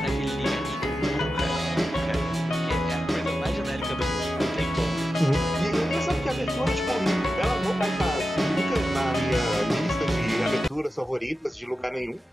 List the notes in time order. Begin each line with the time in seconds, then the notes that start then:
Already playing: G#3
0.07 C#2 C#3 G#4, kick, closed hi-hat
0.27 B3, closed hi-hat
0.44 E3 C#5, snare, closed hi-hat
0.65 A3, closed hi-hat
0.73 B3
0.82 C#2 B2 G#4, kick
1.01 C#3, snare
1.19 D#3 B4, floor tom
1.38 E2 E3 B4, kick, crash
1.42 C#4 G#4
1.56 C#4 D#5, closed hi-hat
1.77 C#4 E4, snare, closed hi-hat
1.94 E2 C#4 C#5, kick, snare, closed hi-hat
2.14 E2 B2 E4, kick, closed hi-hat
2.31 E3, closed hi-hat
2.36 C#4
2.51 C#4 F#4 D#5, closed hi-hat
2.70 E2 C#4 G#4 B4, kick, closed hi-hat
2.89 C#4 D#5, closed hi-hat
3.08 E2 C#4, snare, closed hi-hat
3.26 G#4 C#5, closed hi-hat
3.45 C#2 B2, kick, closed hi-hat
3.64 G#4, closed hi-hat
3.83 C#4 D#5, closed hi-hat
4.01 E2 C#4 G#4 B4, kick, closed hi-hat
4.20 C#4 D#5, closed hi-hat
4.38 E4, snare, closed hi-hat
4.42 C#4
4.58 E2 C#4 C#5, kick, closed hi-hat
4.74 E2 B2 E4, kick
4.78 snare, closed hi-hat
4.95 E3 C#4, closed hi-hat
5.13 C#4 G#4 D#5, closed hi-hat
5.32 E2 C#4 G#4 B4, kick, closed hi-hat
5.54 C#4 D#5, closed hi-hat
5.71 E2 C#4, snare, closed hi-hat
5.91 G#4 C#5, snare, closed hi-hat
6.10 C#2 B2, kick, snare, closed hi-hat
6.30 G#4, closed hi-hat
6.48 C#4 D#5, closed hi-hat
6.66 F#2 E4 A4, kick, closed hi-hat
6.87 A3 D#5, snare, closed hi-hat
7.06 B3 F#4, snare, closed hi-hat
7.15 C#4
7.24 F#2 E4 C#5, kick, closed hi-hat
7.42 F#2 C#3 F#4, kick, closed hi-hat
7.62 F#3 E4, closed hi-hat
7.81 A3 G#4 D#5, snare, closed hi-hat
7.99 F#2 E4 A4, kick, closed hi-hat
8.19 A3 D#5, closed hi-hat
8.36 F#2 C#4 F#4, snare, closed hi-hat
8.57 E4 C#5, closed hi-hat
8.75 E2 C#3 F#4, kick, snare, closed hi-hat
8.95 E4, closed hi-hat
9.14 A3 G#4 D#5, snare, closed hi-hat
9.32 A1 A2 E3 C#4 G#4 B4, kick, closed hi-hat
9.36 E4
9.52 C#4 D#5, snare, closed hi-hat
9.70 C#4 E4, snare, closed hi-hat
9.89 A1 C#4 C#5, kick, closed hi-hat
10.08 A1 E3 F#4, kick, snare, closed hi-hat
10.26 A2 E4, snare, closed hi-hat
10.46 C#4 D#5, snare, closed hi-hat
10.64 A1 B4, kick, closed hi-hat